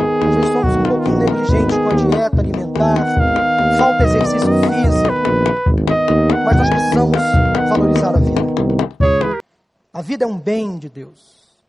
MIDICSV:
0, 0, Header, 1, 7, 480
1, 0, Start_track
1, 0, Key_signature, -7, "minor"
1, 0, Tempo, 421644
1, 739, Time_signature, 2, 2, 24, 8
1, 5055, Tempo, 415225
1, 10791, End_track
2, 0, Start_track
2, 0, Title_t, "Flugelhorn"
2, 0, Program_c, 0, 56
2, 0, Note_on_c, 0, 68, 96
2, 719, Note_on_c, 0, 66, 90
2, 736, Note_off_c, 0, 68, 0
2, 965, Note_on_c, 0, 65, 69
2, 982, Note_off_c, 0, 66, 0
2, 1050, Note_on_c, 0, 66, 65
2, 1067, Note_off_c, 0, 65, 0
2, 1128, Note_on_c, 0, 65, 65
2, 1145, Note_off_c, 0, 66, 0
2, 1222, Note_on_c, 0, 66, 63
2, 1239, Note_off_c, 0, 65, 0
2, 1464, Note_on_c, 0, 70, 76
2, 1481, Note_off_c, 0, 66, 0
2, 1698, Note_on_c, 0, 71, 87
2, 1715, Note_off_c, 0, 70, 0
2, 1938, Note_off_c, 0, 71, 0
2, 1945, Note_on_c, 0, 68, 82
2, 2619, Note_off_c, 0, 68, 0
2, 3143, Note_on_c, 0, 80, 68
2, 3386, Note_on_c, 0, 78, 88
2, 3403, Note_off_c, 0, 80, 0
2, 3637, Note_on_c, 0, 77, 108
2, 3654, Note_off_c, 0, 78, 0
2, 4600, Note_on_c, 0, 75, 102
2, 4617, Note_off_c, 0, 77, 0
2, 4843, Note_on_c, 0, 74, 88
2, 4860, Note_off_c, 0, 75, 0
2, 5068, Note_off_c, 0, 74, 0
2, 5077, Note_on_c, 0, 75, 78
2, 5342, Note_on_c, 0, 78, 88
2, 5360, Note_off_c, 0, 75, 0
2, 5506, Note_on_c, 0, 77, 60
2, 5524, Note_off_c, 0, 78, 0
2, 5564, Note_on_c, 0, 75, 98
2, 5581, Note_off_c, 0, 77, 0
2, 5804, Note_on_c, 0, 71, 98
2, 5821, Note_off_c, 0, 75, 0
2, 6516, Note_off_c, 0, 71, 0
2, 6739, Note_on_c, 0, 75, 93
2, 7229, Note_on_c, 0, 78, 86
2, 7246, Note_off_c, 0, 75, 0
2, 7474, Note_on_c, 0, 80, 105
2, 7491, Note_off_c, 0, 78, 0
2, 7951, Note_off_c, 0, 80, 0
2, 8190, Note_on_c, 0, 77, 94
2, 8677, Note_on_c, 0, 78, 82
2, 8694, Note_off_c, 0, 77, 0
2, 8911, Note_off_c, 0, 78, 0
2, 8917, Note_on_c, 0, 75, 58
2, 9357, Note_off_c, 0, 75, 0
2, 10342, Note_on_c, 0, 73, 117
2, 10583, Note_on_c, 0, 71, 96
2, 10600, Note_off_c, 0, 73, 0
2, 10707, Note_on_c, 0, 70, 67
2, 10724, Note_off_c, 0, 71, 0
2, 10791, Note_off_c, 0, 70, 0
2, 10791, End_track
3, 0, Start_track
3, 0, Title_t, "Clarinet"
3, 0, Program_c, 1, 71
3, 10355, Note_on_c, 1, 68, 87
3, 10595, Note_off_c, 1, 68, 0
3, 10595, Note_on_c, 1, 68, 68
3, 10708, Note_on_c, 1, 67, 63
3, 10725, Note_off_c, 1, 68, 0
3, 10791, Note_off_c, 1, 67, 0
3, 10791, End_track
4, 0, Start_track
4, 0, Title_t, "Euphonium"
4, 0, Program_c, 2, 58
4, 0, Note_on_c, 2, 59, 56
4, 703, Note_off_c, 2, 59, 0
4, 729, Note_on_c, 2, 59, 73
4, 1678, Note_off_c, 2, 59, 0
4, 1702, Note_on_c, 2, 59, 71
4, 2460, Note_off_c, 2, 59, 0
4, 2670, Note_on_c, 2, 59, 58
4, 4542, Note_off_c, 2, 59, 0
4, 4583, Note_on_c, 2, 59, 76
4, 6283, Note_off_c, 2, 59, 0
4, 6512, Note_on_c, 2, 59, 59
4, 8392, Note_off_c, 2, 59, 0
4, 8432, Note_on_c, 2, 59, 78
4, 9367, Note_off_c, 2, 59, 0
4, 9387, Note_on_c, 2, 59, 70
4, 10138, Note_off_c, 2, 59, 0
4, 10595, Note_on_c, 2, 56, 60
4, 10687, Note_off_c, 2, 56, 0
4, 10791, End_track
5, 0, Start_track
5, 0, Title_t, "Euphonium"
5, 0, Program_c, 3, 58
5, 0, Note_on_c, 3, 51, 67
5, 695, Note_off_c, 3, 51, 0
5, 732, Note_on_c, 3, 51, 81
5, 1680, Note_off_c, 3, 51, 0
5, 1702, Note_on_c, 3, 51, 73
5, 2460, Note_off_c, 3, 51, 0
5, 2664, Note_on_c, 3, 51, 68
5, 4539, Note_off_c, 3, 51, 0
5, 4574, Note_on_c, 3, 51, 90
5, 6278, Note_off_c, 3, 51, 0
5, 6507, Note_on_c, 3, 51, 74
5, 8390, Note_off_c, 3, 51, 0
5, 8424, Note_on_c, 3, 51, 82
5, 9364, Note_off_c, 3, 51, 0
5, 9383, Note_on_c, 3, 51, 76
5, 10136, Note_off_c, 3, 51, 0
5, 10582, Note_on_c, 3, 52, 60
5, 10677, Note_off_c, 3, 52, 0
5, 10791, End_track
6, 0, Start_track
6, 0, Title_t, "Tuba"
6, 0, Program_c, 4, 58
6, 239, Note_on_c, 4, 39, 101
6, 509, Note_off_c, 4, 39, 0
6, 724, Note_on_c, 4, 35, 94
6, 993, Note_off_c, 4, 35, 0
6, 1208, Note_on_c, 4, 34, 104
6, 1477, Note_off_c, 4, 34, 0
6, 1686, Note_on_c, 4, 32, 94
6, 1955, Note_off_c, 4, 32, 0
6, 2174, Note_on_c, 4, 39, 102
6, 2440, Note_off_c, 4, 39, 0
6, 2655, Note_on_c, 4, 32, 82
6, 2921, Note_off_c, 4, 32, 0
6, 3137, Note_on_c, 4, 39, 101
6, 3402, Note_off_c, 4, 39, 0
6, 3611, Note_on_c, 4, 32, 89
6, 3877, Note_off_c, 4, 32, 0
6, 4087, Note_on_c, 4, 39, 103
6, 4353, Note_off_c, 4, 39, 0
6, 4569, Note_on_c, 4, 35, 105
6, 4833, Note_off_c, 4, 35, 0
6, 5044, Note_on_c, 4, 42, 105
6, 5313, Note_off_c, 4, 42, 0
6, 5528, Note_on_c, 4, 35, 95
6, 5797, Note_off_c, 4, 35, 0
6, 6002, Note_on_c, 4, 34, 94
6, 6273, Note_off_c, 4, 34, 0
6, 6488, Note_on_c, 4, 32, 85
6, 6757, Note_off_c, 4, 32, 0
6, 6965, Note_on_c, 4, 39, 115
6, 7235, Note_off_c, 4, 39, 0
6, 7451, Note_on_c, 4, 32, 95
6, 7719, Note_off_c, 4, 32, 0
6, 7926, Note_on_c, 4, 39, 105
6, 8195, Note_off_c, 4, 39, 0
6, 8414, Note_on_c, 4, 35, 87
6, 8681, Note_off_c, 4, 35, 0
6, 8894, Note_on_c, 4, 39, 108
6, 9160, Note_off_c, 4, 39, 0
6, 9375, Note_on_c, 4, 32, 97
6, 9640, Note_off_c, 4, 32, 0
6, 9842, Note_on_c, 4, 36, 111
6, 10110, Note_off_c, 4, 36, 0
6, 10326, Note_on_c, 4, 37, 92
6, 10592, Note_off_c, 4, 37, 0
6, 10791, End_track
7, 0, Start_track
7, 0, Title_t, "Davul"
7, 245, Note_on_c, 9, 37, 60
7, 359, Note_off_c, 9, 37, 0
7, 487, Note_on_c, 9, 37, 64
7, 601, Note_off_c, 9, 37, 0
7, 620, Note_on_c, 9, 37, 21
7, 724, Note_on_c, 9, 43, 67
7, 734, Note_off_c, 9, 37, 0
7, 838, Note_off_c, 9, 43, 0
7, 850, Note_on_c, 9, 37, 22
7, 963, Note_off_c, 9, 37, 0
7, 967, Note_on_c, 9, 37, 55
7, 1080, Note_off_c, 9, 37, 0
7, 1203, Note_on_c, 9, 37, 55
7, 1317, Note_off_c, 9, 37, 0
7, 1452, Note_on_c, 9, 37, 72
7, 1566, Note_off_c, 9, 37, 0
7, 1586, Note_on_c, 9, 37, 20
7, 1692, Note_on_c, 9, 43, 82
7, 1700, Note_off_c, 9, 37, 0
7, 1806, Note_off_c, 9, 43, 0
7, 1824, Note_on_c, 9, 37, 26
7, 1929, Note_off_c, 9, 37, 0
7, 1929, Note_on_c, 9, 37, 67
7, 2043, Note_off_c, 9, 37, 0
7, 2170, Note_on_c, 9, 37, 56
7, 2284, Note_off_c, 9, 37, 0
7, 2301, Note_on_c, 9, 37, 20
7, 2415, Note_off_c, 9, 37, 0
7, 2417, Note_on_c, 9, 37, 78
7, 2530, Note_off_c, 9, 37, 0
7, 2555, Note_on_c, 9, 37, 22
7, 2652, Note_on_c, 9, 43, 83
7, 2669, Note_off_c, 9, 37, 0
7, 2766, Note_off_c, 9, 43, 0
7, 2782, Note_on_c, 9, 37, 23
7, 2891, Note_off_c, 9, 37, 0
7, 2891, Note_on_c, 9, 37, 55
7, 3005, Note_off_c, 9, 37, 0
7, 3137, Note_on_c, 9, 37, 61
7, 3250, Note_off_c, 9, 37, 0
7, 3372, Note_on_c, 9, 37, 66
7, 3486, Note_off_c, 9, 37, 0
7, 3505, Note_on_c, 9, 37, 21
7, 3605, Note_on_c, 9, 43, 79
7, 3619, Note_off_c, 9, 37, 0
7, 3719, Note_off_c, 9, 43, 0
7, 3732, Note_on_c, 9, 37, 22
7, 3825, Note_off_c, 9, 37, 0
7, 3825, Note_on_c, 9, 37, 62
7, 3939, Note_off_c, 9, 37, 0
7, 4081, Note_on_c, 9, 37, 50
7, 4195, Note_off_c, 9, 37, 0
7, 4317, Note_on_c, 9, 37, 74
7, 4431, Note_off_c, 9, 37, 0
7, 4441, Note_on_c, 9, 37, 19
7, 4547, Note_on_c, 9, 43, 84
7, 4555, Note_off_c, 9, 37, 0
7, 4661, Note_off_c, 9, 43, 0
7, 4676, Note_on_c, 9, 37, 27
7, 4789, Note_off_c, 9, 37, 0
7, 4789, Note_on_c, 9, 37, 69
7, 4903, Note_off_c, 9, 37, 0
7, 5032, Note_on_c, 9, 37, 64
7, 5147, Note_off_c, 9, 37, 0
7, 5277, Note_on_c, 9, 37, 75
7, 5392, Note_off_c, 9, 37, 0
7, 5412, Note_on_c, 9, 37, 23
7, 5517, Note_on_c, 9, 43, 95
7, 5528, Note_off_c, 9, 37, 0
7, 5632, Note_off_c, 9, 43, 0
7, 5651, Note_on_c, 9, 37, 27
7, 5759, Note_off_c, 9, 37, 0
7, 5759, Note_on_c, 9, 37, 68
7, 5874, Note_off_c, 9, 37, 0
7, 5890, Note_on_c, 9, 37, 24
7, 5991, Note_off_c, 9, 37, 0
7, 5991, Note_on_c, 9, 37, 70
7, 6106, Note_off_c, 9, 37, 0
7, 6123, Note_on_c, 9, 37, 20
7, 6231, Note_off_c, 9, 37, 0
7, 6231, Note_on_c, 9, 37, 78
7, 6347, Note_off_c, 9, 37, 0
7, 6359, Note_on_c, 9, 37, 24
7, 6467, Note_on_c, 9, 43, 91
7, 6474, Note_off_c, 9, 37, 0
7, 6582, Note_off_c, 9, 43, 0
7, 6600, Note_on_c, 9, 37, 27
7, 6713, Note_off_c, 9, 37, 0
7, 6713, Note_on_c, 9, 37, 74
7, 6829, Note_off_c, 9, 37, 0
7, 6952, Note_on_c, 9, 37, 67
7, 7068, Note_off_c, 9, 37, 0
7, 7201, Note_on_c, 9, 37, 79
7, 7317, Note_off_c, 9, 37, 0
7, 7337, Note_on_c, 9, 37, 22
7, 7452, Note_off_c, 9, 37, 0
7, 7453, Note_on_c, 9, 43, 95
7, 7569, Note_off_c, 9, 43, 0
7, 7580, Note_on_c, 9, 37, 24
7, 7685, Note_off_c, 9, 37, 0
7, 7685, Note_on_c, 9, 37, 70
7, 7801, Note_off_c, 9, 37, 0
7, 7924, Note_on_c, 9, 37, 63
7, 8040, Note_off_c, 9, 37, 0
7, 8172, Note_on_c, 9, 37, 80
7, 8287, Note_off_c, 9, 37, 0
7, 8302, Note_on_c, 9, 37, 27
7, 8405, Note_on_c, 9, 43, 99
7, 8417, Note_off_c, 9, 37, 0
7, 8520, Note_off_c, 9, 43, 0
7, 8538, Note_on_c, 9, 37, 25
7, 8647, Note_off_c, 9, 37, 0
7, 8647, Note_on_c, 9, 37, 77
7, 8763, Note_off_c, 9, 37, 0
7, 8882, Note_on_c, 9, 37, 64
7, 8998, Note_off_c, 9, 37, 0
7, 9120, Note_on_c, 9, 37, 70
7, 9236, Note_off_c, 9, 37, 0
7, 9250, Note_on_c, 9, 37, 23
7, 9350, Note_on_c, 9, 43, 93
7, 9365, Note_off_c, 9, 37, 0
7, 9466, Note_off_c, 9, 43, 0
7, 9484, Note_on_c, 9, 37, 25
7, 9592, Note_off_c, 9, 37, 0
7, 9592, Note_on_c, 9, 37, 77
7, 9708, Note_off_c, 9, 37, 0
7, 9731, Note_on_c, 9, 37, 22
7, 9827, Note_off_c, 9, 37, 0
7, 9827, Note_on_c, 9, 37, 61
7, 9942, Note_off_c, 9, 37, 0
7, 9977, Note_on_c, 9, 37, 25
7, 10085, Note_off_c, 9, 37, 0
7, 10085, Note_on_c, 9, 37, 76
7, 10201, Note_off_c, 9, 37, 0
7, 10218, Note_on_c, 9, 37, 21
7, 10327, Note_on_c, 9, 43, 83
7, 10334, Note_off_c, 9, 37, 0
7, 10442, Note_off_c, 9, 43, 0
7, 10570, Note_on_c, 9, 37, 66
7, 10686, Note_off_c, 9, 37, 0
7, 10689, Note_on_c, 9, 37, 24
7, 10791, Note_off_c, 9, 37, 0
7, 10791, End_track
0, 0, End_of_file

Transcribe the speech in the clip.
Às vezes somos um pouquinho negligentes com a dieta alimentar, falta exercício físico, mas nós precisamos valorizar a vida. A vida é um bem de Deus.